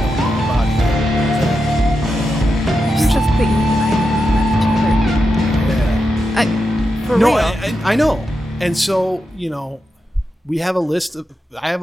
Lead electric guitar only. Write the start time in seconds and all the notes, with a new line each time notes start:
Already playing: G5
0.18 C6
0.39 A5
0.59 G5
0.80 F5
2.68 F5
2.89 G5
3.11 A5
3.32 A5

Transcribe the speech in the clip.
don't know about him that you know. There's, there's a- stuff that you and I don't know about each other. Yeah. I, for no, real. I, I I know, and so you know, we have a list of. I have